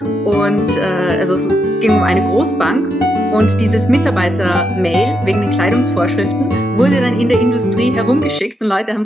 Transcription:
0, 0, Header, 1, 2, 480
1, 0, Start_track
1, 0, Key_signature, 2, "major"
1, 0, Tempo, 788436
1, 183, Time_signature, 2, 2, 24, 8
1, 1144, Tempo, 770218
1, 4024, Tempo, 824176
1, 4504, Tempo, 888889
1, 5080, End_track
2, 0, Start_track
2, 0, Title_t, "Nylon-string guitar"
2, 0, Program_c, 0, 24
2, 0, Note_on_c, 0, 45, 44
2, 0, Note_on_c, 0, 61, 36
2, 0, Note_on_c, 0, 62, 30
2, 29, Note_on_c, 0, 57, 37
2, 168, Note_off_c, 0, 45, 0
2, 181, Note_off_c, 0, 62, 0
2, 185, Note_off_c, 0, 61, 0
2, 186, Note_off_c, 0, 57, 0
2, 195, Note_on_c, 0, 74, 67
2, 196, Note_on_c, 0, 50, 46
2, 351, Note_on_c, 0, 57, 38
2, 414, Note_off_c, 0, 74, 0
2, 416, Note_on_c, 0, 71, 65
2, 504, Note_on_c, 0, 62, 39
2, 651, Note_off_c, 0, 71, 0
2, 667, Note_on_c, 0, 64, 34
2, 667, Note_on_c, 0, 69, 55
2, 816, Note_off_c, 0, 62, 0
2, 823, Note_on_c, 0, 62, 42
2, 898, Note_off_c, 0, 69, 0
2, 910, Note_on_c, 0, 67, 66
2, 987, Note_off_c, 0, 57, 0
2, 994, Note_on_c, 0, 57, 39
2, 1126, Note_off_c, 0, 50, 0
2, 1137, Note_off_c, 0, 67, 0
2, 1143, Note_off_c, 0, 62, 0
2, 1145, Note_off_c, 0, 64, 0
2, 1148, Note_off_c, 0, 57, 0
2, 1149, Note_on_c, 0, 66, 72
2, 1153, Note_on_c, 0, 42, 49
2, 1304, Note_on_c, 0, 57, 41
2, 1459, Note_on_c, 0, 62, 41
2, 1622, Note_on_c, 0, 64, 34
2, 1777, Note_off_c, 0, 62, 0
2, 1784, Note_on_c, 0, 62, 43
2, 1831, Note_off_c, 0, 66, 0
2, 1849, Note_on_c, 0, 78, 74
2, 1928, Note_off_c, 0, 57, 0
2, 1935, Note_on_c, 0, 57, 42
2, 2072, Note_off_c, 0, 42, 0
2, 2080, Note_off_c, 0, 78, 0
2, 2090, Note_on_c, 0, 43, 51
2, 2093, Note_off_c, 0, 57, 0
2, 2093, Note_on_c, 0, 76, 76
2, 2095, Note_off_c, 0, 64, 0
2, 2097, Note_off_c, 0, 62, 0
2, 2263, Note_on_c, 0, 59, 41
2, 2422, Note_on_c, 0, 64, 40
2, 2575, Note_on_c, 0, 66, 34
2, 2737, Note_off_c, 0, 64, 0
2, 2744, Note_on_c, 0, 64, 41
2, 2789, Note_off_c, 0, 76, 0
2, 2805, Note_off_c, 0, 64, 0
2, 2807, Note_on_c, 0, 79, 80
2, 2888, Note_off_c, 0, 59, 0
2, 2896, Note_on_c, 0, 59, 37
2, 3032, Note_off_c, 0, 43, 0
2, 3044, Note_off_c, 0, 79, 0
2, 3051, Note_on_c, 0, 78, 78
2, 3053, Note_on_c, 0, 44, 50
2, 3058, Note_off_c, 0, 59, 0
2, 3060, Note_off_c, 0, 66, 0
2, 3224, Note_on_c, 0, 59, 40
2, 3284, Note_off_c, 0, 78, 0
2, 3295, Note_on_c, 0, 76, 75
2, 3377, Note_on_c, 0, 62, 40
2, 3525, Note_off_c, 0, 76, 0
2, 3532, Note_on_c, 0, 74, 64
2, 3536, Note_on_c, 0, 64, 37
2, 3686, Note_off_c, 0, 62, 0
2, 3694, Note_on_c, 0, 62, 41
2, 3767, Note_off_c, 0, 74, 0
2, 3854, Note_off_c, 0, 59, 0
2, 3861, Note_on_c, 0, 59, 36
2, 3999, Note_off_c, 0, 44, 0
2, 4025, Note_off_c, 0, 62, 0
2, 4026, Note_off_c, 0, 59, 0
2, 4026, Note_off_c, 0, 64, 0
2, 4027, Note_on_c, 0, 73, 77
2, 4032, Note_on_c, 0, 45, 48
2, 4190, Note_on_c, 0, 54, 38
2, 4254, Note_off_c, 0, 73, 0
2, 4266, Note_on_c, 0, 71, 54
2, 4351, Note_off_c, 0, 54, 0
2, 4355, Note_on_c, 0, 62, 36
2, 4358, Note_on_c, 0, 54, 36
2, 4495, Note_off_c, 0, 45, 0
2, 4496, Note_off_c, 0, 62, 0
2, 4498, Note_off_c, 0, 54, 0
2, 4498, Note_off_c, 0, 71, 0
2, 4509, Note_on_c, 0, 45, 48
2, 4509, Note_on_c, 0, 69, 60
2, 4668, Note_on_c, 0, 55, 36
2, 4730, Note_off_c, 0, 69, 0
2, 4743, Note_on_c, 0, 73, 63
2, 4819, Note_off_c, 0, 55, 0
2, 4826, Note_on_c, 0, 55, 35
2, 4833, Note_on_c, 0, 61, 36
2, 4970, Note_off_c, 0, 45, 0
2, 4970, Note_off_c, 0, 55, 0
2, 4974, Note_off_c, 0, 61, 0
2, 4975, Note_off_c, 0, 73, 0
2, 4986, Note_on_c, 0, 74, 62
2, 4990, Note_on_c, 0, 50, 43
2, 5080, Note_off_c, 0, 50, 0
2, 5080, Note_off_c, 0, 74, 0
2, 5080, End_track
0, 0, End_of_file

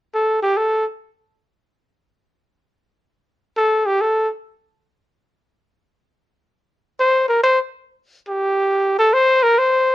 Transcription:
0, 0, Header, 1, 2, 480
1, 0, Start_track
1, 0, Tempo, 500000
1, 9547, End_track
2, 0, Start_track
2, 0, Title_t, "Trumpet"
2, 0, Program_c, 0, 56
2, 136, Note_on_c, 0, 69, 68
2, 386, Note_off_c, 0, 69, 0
2, 406, Note_on_c, 0, 67, 74
2, 547, Note_on_c, 0, 69, 69
2, 561, Note_off_c, 0, 67, 0
2, 816, Note_off_c, 0, 69, 0
2, 3429, Note_on_c, 0, 69, 78
2, 3705, Note_on_c, 0, 67, 78
2, 3719, Note_off_c, 0, 69, 0
2, 3852, Note_on_c, 0, 69, 71
2, 3867, Note_off_c, 0, 67, 0
2, 4115, Note_off_c, 0, 69, 0
2, 6718, Note_on_c, 0, 72, 80
2, 6967, Note_off_c, 0, 72, 0
2, 6993, Note_on_c, 0, 70, 75
2, 7112, Note_off_c, 0, 70, 0
2, 7135, Note_on_c, 0, 72, 77
2, 7294, Note_off_c, 0, 72, 0
2, 7951, Note_on_c, 0, 67, 72
2, 8591, Note_off_c, 0, 67, 0
2, 8626, Note_on_c, 0, 69, 84
2, 8769, Note_on_c, 0, 72, 91
2, 8784, Note_off_c, 0, 69, 0
2, 9053, Note_on_c, 0, 70, 87
2, 9068, Note_off_c, 0, 72, 0
2, 9200, Note_on_c, 0, 72, 78
2, 9215, Note_off_c, 0, 70, 0
2, 9547, Note_off_c, 0, 72, 0
2, 9547, End_track
0, 0, End_of_file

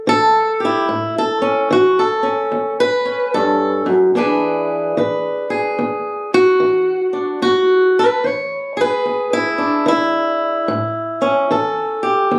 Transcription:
0, 0, Header, 1, 2, 480
1, 0, Start_track
1, 0, Key_signature, 3, "major"
1, 0, Tempo, 816327
1, 522, Time_signature, 4, 2, 24, 8
1, 7281, End_track
2, 0, Start_track
2, 0, Title_t, "Steel-string acoustic guitar"
2, 0, Program_c, 0, 25
2, 42, Note_on_c, 0, 52, 67
2, 52, Note_on_c, 0, 69, 112
2, 354, Note_on_c, 0, 67, 50
2, 367, Note_off_c, 0, 69, 0
2, 381, Note_on_c, 0, 64, 76
2, 487, Note_off_c, 0, 52, 0
2, 503, Note_off_c, 0, 67, 0
2, 521, Note_on_c, 0, 45, 70
2, 691, Note_off_c, 0, 64, 0
2, 696, Note_on_c, 0, 69, 84
2, 833, Note_on_c, 0, 61, 46
2, 967, Note_off_c, 0, 45, 0
2, 1003, Note_on_c, 0, 52, 67
2, 1009, Note_off_c, 0, 69, 0
2, 1014, Note_on_c, 0, 66, 85
2, 1168, Note_off_c, 0, 66, 0
2, 1171, Note_on_c, 0, 69, 85
2, 1303, Note_off_c, 0, 61, 0
2, 1310, Note_on_c, 0, 61, 51
2, 1447, Note_off_c, 0, 52, 0
2, 1479, Note_on_c, 0, 40, 69
2, 1645, Note_off_c, 0, 69, 0
2, 1647, Note_on_c, 0, 71, 112
2, 1789, Note_off_c, 0, 61, 0
2, 1796, Note_on_c, 0, 61, 43
2, 1926, Note_off_c, 0, 40, 0
2, 1963, Note_off_c, 0, 71, 0
2, 1965, Note_on_c, 0, 69, 86
2, 1968, Note_on_c, 0, 43, 66
2, 2267, Note_off_c, 0, 43, 0
2, 2270, Note_on_c, 0, 42, 67
2, 2271, Note_off_c, 0, 69, 0
2, 2424, Note_off_c, 0, 61, 0
2, 2438, Note_off_c, 0, 42, 0
2, 2441, Note_on_c, 0, 40, 68
2, 2446, Note_on_c, 0, 52, 50
2, 2451, Note_on_c, 0, 62, 49
2, 2454, Note_on_c, 0, 68, 49
2, 2458, Note_on_c, 0, 71, 50
2, 2887, Note_off_c, 0, 40, 0
2, 2921, Note_off_c, 0, 52, 0
2, 2923, Note_on_c, 0, 52, 63
2, 2926, Note_off_c, 0, 71, 0
2, 2929, Note_on_c, 0, 71, 47
2, 3232, Note_off_c, 0, 68, 0
2, 3235, Note_on_c, 0, 68, 51
2, 3368, Note_off_c, 0, 52, 0
2, 3402, Note_on_c, 0, 40, 65
2, 3724, Note_off_c, 0, 68, 0
2, 3729, Note_on_c, 0, 66, 101
2, 3847, Note_off_c, 0, 40, 0
2, 3880, Note_on_c, 0, 52, 66
2, 4185, Note_off_c, 0, 62, 0
2, 4192, Note_on_c, 0, 62, 46
2, 4326, Note_off_c, 0, 52, 0
2, 4342, Note_off_c, 0, 62, 0
2, 4344, Note_off_c, 0, 71, 0
2, 4356, Note_off_c, 0, 66, 0
2, 4362, Note_on_c, 0, 40, 74
2, 4365, Note_on_c, 0, 66, 97
2, 4682, Note_off_c, 0, 66, 0
2, 4699, Note_on_c, 0, 71, 88
2, 4808, Note_off_c, 0, 40, 0
2, 4845, Note_on_c, 0, 52, 65
2, 4860, Note_off_c, 0, 71, 0
2, 4860, Note_on_c, 0, 73, 83
2, 5156, Note_on_c, 0, 68, 57
2, 5170, Note_off_c, 0, 73, 0
2, 5179, Note_on_c, 0, 71, 93
2, 5289, Note_off_c, 0, 52, 0
2, 5325, Note_on_c, 0, 40, 60
2, 5485, Note_off_c, 0, 71, 0
2, 5487, Note_on_c, 0, 64, 105
2, 5634, Note_on_c, 0, 62, 44
2, 5768, Note_off_c, 0, 40, 0
2, 5797, Note_on_c, 0, 52, 67
2, 5804, Note_off_c, 0, 64, 0
2, 5811, Note_on_c, 0, 64, 90
2, 6244, Note_off_c, 0, 52, 0
2, 6263, Note_off_c, 0, 62, 0
2, 6263, Note_off_c, 0, 68, 0
2, 6281, Note_on_c, 0, 45, 74
2, 6595, Note_on_c, 0, 61, 50
2, 6726, Note_off_c, 0, 45, 0
2, 6765, Note_off_c, 0, 64, 0
2, 6765, Note_on_c, 0, 52, 61
2, 6770, Note_on_c, 0, 69, 50
2, 7073, Note_on_c, 0, 67, 54
2, 7208, Note_off_c, 0, 52, 0
2, 7240, Note_on_c, 0, 40, 68
2, 7281, Note_off_c, 0, 40, 0
2, 7281, Note_off_c, 0, 61, 0
2, 7281, Note_off_c, 0, 67, 0
2, 7281, Note_off_c, 0, 69, 0
2, 7281, End_track
0, 0, End_of_file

